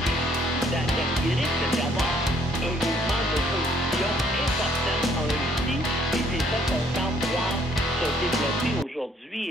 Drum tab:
CC |--------|--------|x-------|--------|
RD |xxxxxxxx|xxxxxxxx|-xxxxxxx|xxxxxxxx|
SD |--o---o-|--o---o-|--o---o-|--o---o-|
BD |o--oo--o|o--oo--o|o--oo--o|o---o---|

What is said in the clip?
il, il risque d'y avoir un mouvement d'opposition important en Russie et c'est ça qu'on semble voir se développer aujourd'hui